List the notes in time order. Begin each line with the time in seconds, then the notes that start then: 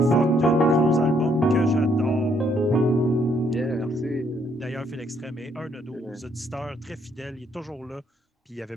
Already playing: B2 A#3 C#4 D#4 F#4 G#4
0.10 D#3 A#3 C#4 F4 F#4
0.43 D#3 A#3 C#4 F4 F#4
0.60 D#3 A#3 C#4 F4 F#4
1.41 G#2 A#3 C4 D#4 F#4
2.08 D#5
2.40 C5
2.57 G#4
2.70 B2 A#3 C#4 D#4
2.75 F#4